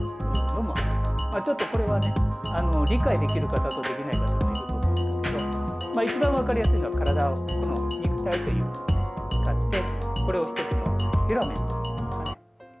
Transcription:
Already playing: hammered dulcimer G#3 C#4 G#4
0.08 cabasa
0.20 upright bass G#1, hammered dulcimer C4, closed hi-hat
0.34 upright bass C2, hammered dulcimer D#4, closed hi-hat, cabasa, claves
0.47 hammered dulcimer C4, closed hi-hat, cabasa
0.64 cabasa
0.75 upright bass G#1, hammered dulcimer G#3, clap, closed hi-hat, claves
0.90 hammered dulcimer C4, closed hi-hat, cabasa
1.04 hammered dulcimer D#4, closed hi-hat, cabasa
1.18 upright bass C2, cabasa, claves
1.32 hammered dulcimer D#4, closed hi-hat
1.46 hammered dulcimer G#3, closed hi-hat, cabasa
1.59 hammered dulcimer G#3, clap, closed hi-hat, cabasa, claves
1.74 kick, cabasa
1.87 upright bass G#1, hammered dulcimer C4
2.02 hammered dulcimer D#4, closed hi-hat, cabasa, claves
2.16 upright bass G#1, hammered dulcimer C4, kick, closed hi-hat, cabasa
2.32 cabasa
2.44 upright bass G#1, hammered dulcimer G#3, closed hi-hat, claves
2.58 upright bass C2, hammered dulcimer C4, closed hi-hat, cabasa
2.72 hammered dulcimer D#4, closed hi-hat, cabasa
2.87 cabasa, claves
3.00 upright bass G#1, hammered dulcimer D#4, closed hi-hat
3.14 hammered dulcimer G#3, closed hi-hat, cabasa
3.28 hammered dulcimer G#3, closed hi-hat, cabasa, claves
3.36 closed hi-hat
3.42 upright bass C2, closed hi-hat, cabasa
3.47 closed hi-hat, cabasa
3.51 cabasa
3.54 hammered dulcimer C4, kick, closed hi-hat, cabasa
3.71 hammered dulcimer D#4, closed hi-hat, cabasa, claves
3.84 hammered dulcimer C4, clap, closed hi-hat, cabasa
4.00 cabasa
4.12 upright bass G#1, hammered dulcimer G#3, claves
4.27 hammered dulcimer C4, closed hi-hat, cabasa
4.41 upright bass C#2, hammered dulcimer B3, kick, closed hi-hat, cabasa
4.55 cabasa, claves
4.69 upright bass C#2, hammered dulcimer B3, closed hi-hat
4.82 upright bass F2, hammered dulcimer F3, closed hi-hat, cabasa
4.97 hammered dulcimer F3, closed hi-hat, cabasa, claves
5.12 cabasa
5.25 upright bass C#2, hammered dulcimer G#3, clap, closed hi-hat
5.39 hammered dulcimer B3, closed hi-hat, cabasa, claves
5.53 hammered dulcimer G#3, closed hi-hat, cabasa
5.68 upright bass F2, cabasa
5.81 hammered dulcimer F3, closed hi-hat, claves
5.94 hammered dulcimer G#3, closed hi-hat, cabasa
6.08 hammered dulcimer B3, clap, closed hi-hat, cabasa
6.23 kick, cabasa, claves
6.36 upright bass C#2, hammered dulcimer B3
6.50 hammered dulcimer F3, closed hi-hat, cabasa
6.64 upright bass C#2, hammered dulcimer F3, kick, closed hi-hat, cabasa, claves
6.80 cabasa
6.92 upright bass C#2, hammered dulcimer G#3, closed hi-hat
7.06 upright bass F2, hammered dulcimer B3, closed hi-hat, cabasa, claves
7.20 hammered dulcimer G#3, closed hi-hat, cabasa
7.36 cabasa
7.48 upright bass C#2, hammered dulcimer F3, closed hi-hat, claves
7.61 hammered dulcimer G#3, closed hi-hat, cabasa
7.75 hammered dulcimer B3, closed hi-hat, cabasa
7.91 cabasa, claves
8.04 upright bass B1, hammered dulcimer F3, kick, closed hi-hat
8.18 upright bass G#1, hammered dulcimer B3, closed hi-hat, cabasa
8.31 hammered dulcimer C#4, clap, closed hi-hat, cabasa, claves
8.47 upright bass B1, cabasa
8.60 hammered dulcimer G#3
8.74 hammered dulcimer C#4, closed hi-hat, cabasa
8.88 upright bass F#1, hammered dulcimer F#3, kick, closed hi-hat, cabasa, claves
9.04 cabasa
9.16 upright bass F#1, hammered dulcimer G#3, closed hi-hat
9.30 upright bass A#1, hammered dulcimer A#3, closed hi-hat, cabasa, claves
9.44 hammered dulcimer G#3, closed hi-hat, cabasa
9.61 cabasa
9.73 upright bass F#1, hammered dulcimer F#3, clap, closed hi-hat, claves
9.87 hammered dulcimer G#3, closed hi-hat, cabasa
10.01 hammered dulcimer A#3, closed hi-hat, cabasa
10.16 upright bass A#1, cabasa, claves
10.29 hammered dulcimer A#3, closed hi-hat
10.43 hammered dulcimer F#3, closed hi-hat, cabasa
10.57 hammered dulcimer F#3, clap, closed hi-hat, cabasa, claves
10.71 kick, cabasa
10.85 upright bass F#1, hammered dulcimer G#3
10.99 hammered dulcimer A#3, closed hi-hat, cabasa, claves
11.13 upright bass F#1, hammered dulcimer G#3, kick, closed hi-hat, cabasa
11.29 cabasa
11.40 upright bass F#1, hammered dulcimer F#3, closed hi-hat, claves
11.55 upright bass A#1, hammered dulcimer G#3, closed hi-hat, cabasa
11.69 hammered dulcimer A#3, closed hi-hat, cabasa
11.85 cabasa, claves
11.97 upright bass F#1, hammered dulcimer A#3, closed hi-hat
12.11 hammered dulcimer F#3, closed hi-hat, cabasa
12.25 hammered dulcimer F#3, closed hi-hat, cabasa, claves

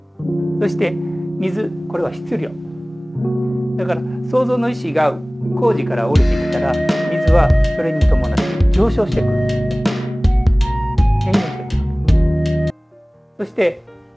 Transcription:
0.19 tine electric piano D#3 F#3
0.26 tine electric piano C#4 F4
3.15 tine electric piano C3 G#3
3.21 tine electric piano A#3 F#4
5.41 tine electric piano C3 G#3 A#3
5.45 tine electric piano F4
5.52 tine electric piano F#4
6.11 tine electric piano D#3 F#3
6.15 upright bass D#2, tine electric piano C#4, flute D#5, kick, closed hi-hat, crash
6.20 tine electric piano F4
6.53 closed hi-hat
6.74 closed hi-hat
6.89 snare, closed hi-hat
7.27 upright bass C2, kick, closed hi-hat
7.50 kick
7.64 closed hi-hat
8.01 upright bass C#2, kick, closed hi-hat
8.24 closed hi-hat
8.36 tine electric piano D#3 F#3 C#4, flute C#5, snare, closed hi-hat
8.41 tine electric piano F4
8.61 kick
8.74 upright bass A#1, closed hi-hat
9.08 tine electric piano C3 G#3, closed hi-hat
9.12 upright bass G#1, tine electric piano A#3, flute D#5
9.18 tine electric piano F#4
9.49 closed hi-hat
9.71 closed hi-hat
9.86 snare, closed hi-hat
10.24 upright bass A#1, flute F#5, kick, closed hi-hat
10.47 kick
10.61 flute A#5, closed hi-hat
10.97 upright bass G#1, flute G#5, kick, closed hi-hat
11.21 closed hi-hat
11.34 flute F#5, snare, closed hi-hat
11.70 upright bass C#2, closed hi-hat
12.04 tine electric piano D#3 F#3
12.08 upright bass D#2, tine electric piano C#4, flute D#5, kick, closed hi-hat
12.13 tine electric piano F4
12.46 closed hi-hat
12.67 closed hi-hat

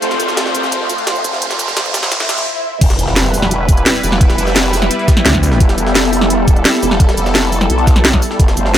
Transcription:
Already playing: analog synth pad A3 F4 C5, ambient pad C4 A4 F5 C6, riser
0.02 wobble bass F1, closed hi-hat
0.11 snare, closed hi-hat
0.20 wobble bass C2, closed hi-hat, shaker
0.28 snare, shaker
0.37 snare, closed hi-hat
0.46 snare
0.55 wobble bass C2, closed hi-hat, shaker
0.63 snare, shaker
0.72 closed hi-hat
0.90 wobble bass F2, closed hi-hat, shaker
0.98 closed hi-hat
1.07 snare, closed hi-hat
1.16 shaker
1.24 wobble bass F1, closed hi-hat, shaker
1.33 snare
1.42 closed hi-hat
1.51 snare, closed hi-hat
1.59 closed hi-hat, shaker
1.68 snare, shaker
1.77 wobble bass A1, snare, closed hi-hat
1.85 closed hi-hat
1.94 snare, closed hi-hat, shaker
2.03 snare, closed hi-hat, shaker
2.12 snare, closed hi-hat, swell
2.20 snare, closed hi-hat
2.29 snare, closed hi-hat, shaker
2.38 snare, closed hi-hat
2.81 wobble bass E1, analog synth pad G3 E4 B4, ambient pad B3, kick, closed hi-hat, crash, impact
2.90 snare, closed hi-hat
2.95 wobble bass F1, ambient pad G4, closed hi-hat, shaker
3.08 snare
3.16 snare, closed hi-hat
3.25 snare
3.34 closed hi-hat, open hi-hat, shaker
3.42 ambient pad B5, snare
3.51 ambient pad E5, closed hi-hat
3.60 wobble bass E1
3.69 kick, closed hi-hat, shaker
3.77 closed hi-hat
3.86 snare, closed hi-hat
3.95 shaker
4.03 wobble bass E1, closed hi-hat, open hi-hat, shaker
4.12 snare
4.21 kick, closed hi-hat
4.30 snare, closed hi-hat
4.38 wobble bass F1, closed hi-hat, shaker
4.47 snare, shaker
4.56 snare, closed hi-hat
4.73 closed hi-hat, open hi-hat, shaker
4.82 snare, closed hi-hat, shaker
4.91 closed hi-hat
4.99 closed hi-hat
5.08 kick, snare, closed hi-hat, shaker
5.17 snare, closed hi-hat
5.26 fm bass D2, snare, closed hi-hat
5.34 kick, snare, shaker
5.43 closed hi-hat, open hi-hat, shaker
5.52 snare
5.60 wobble bass E1, analog synth pad A4, ambient pad A5, kick, closed hi-hat
5.69 snare, closed hi-hat
5.78 wobble bass F1, closed hi-hat, shaker
5.87 snare
5.95 snare, closed hi-hat
6.04 snare
6.13 closed hi-hat, open hi-hat, shaker
6.21 snare
6.30 closed hi-hat
6.48 kick, closed hi-hat, shaker
6.56 closed hi-hat
6.65 snare, closed hi-hat
6.74 shaker
6.83 wobble bass E1, closed hi-hat, open hi-hat, shaker
6.91 snare
7.00 kick, closed hi-hat
7.09 snare, closed hi-hat
7.17 wobble bass F1, closed hi-hat, shaker
7.26 snare, shaker
7.35 snare, closed hi-hat
7.52 closed hi-hat, open hi-hat, shaker
7.61 snare, closed hi-hat, shaker
7.70 wobble bass B1, closed hi-hat
7.79 closed hi-hat
7.87 kick, snare, closed hi-hat, shaker
7.96 snare, closed hi-hat
8.05 snare, closed hi-hat
8.13 kick, snare, shaker
8.22 closed hi-hat, open hi-hat, shaker
8.31 snare
8.39 wobble bass F1, analog synth pad A3 F4 C5, ambient pad C4, kick, closed hi-hat
8.48 snare, closed hi-hat
8.57 wobble bass G1, closed hi-hat, shaker
8.63 ambient pad A4, snare

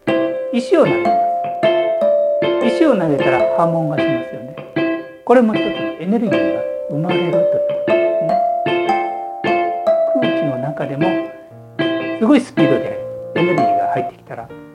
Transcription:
0.08 clean electric guitar E4 G4 C5, kalimba C5
0.85 clean electric guitar F4 A4 C5
1.05 kalimba F5
1.44 muted clean electric guitar stroke
1.63 clean electric guitar F4 A4 C5, kalimba E5
2.01 kalimba D5
2.42 clean electric guitar F4 A4 C5
2.61 clean electric guitar F4 A4 C5, kalimba C5
3.19 clean electric guitar F4 A4 C5, kalimba C5
3.40 kalimba E5
3.98 clean electric guitar E4 G4 C5
4.58 muted clean electric guitar stroke
4.76 clean electric guitar E4 G4 C5
5.54 clean electric guitar E4 G4 C5
5.75 clean electric guitar E4 G4 C5
6.27 kalimba D5
6.32 clean electric guitar E4 G4 C5, kalimba C5
7.09 clean electric guitar F4 A4 C5
7.33 kalimba D5
7.70 muted clean electric guitar stroke
7.88 clean electric guitar F4 A4 C5, kalimba E5
8.29 kalimba F5
8.66 clean electric guitar F4 A4 C5
8.86 clean electric guitar F4 A4 C5, kalimba G5
9.44 clean electric guitar F4 A4 C5, kalimba F5
9.87 kalimba E5
10.22 clean electric guitar E4 G4 C5
10.82 muted clean electric guitar stroke
11.01 clean electric guitar E4 G4 C5
11.79 clean electric guitar E4 G4 C5
12.00 clean electric guitar E4 G4 C5
12.57 clean electric guitar E4 G4 C5, kalimba C5
13.36 clean electric guitar F4 A4 C5
13.58 kalimba F5
13.97 muted clean electric guitar stroke

